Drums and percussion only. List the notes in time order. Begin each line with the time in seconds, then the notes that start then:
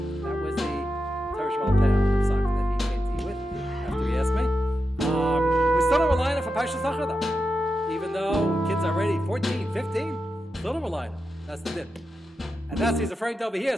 0.57 brush sweep, snare, hi-hat pedal
1.68 brush sweep
2.79 brush sweep, snare, hi-hat pedal
3.89 brush sweep
5.00 brush sweep, snare, hi-hat pedal
6.11 brush sweep
7.21 brush sweep, snare, hi-hat pedal
8.33 brush sweep, snare
9.43 brush sweep, snare, hi-hat pedal
10.54 brush sweep, snare
11.65 brush sweep, snare, hi-hat pedal
12.39 snare
12.76 brush sweep, snare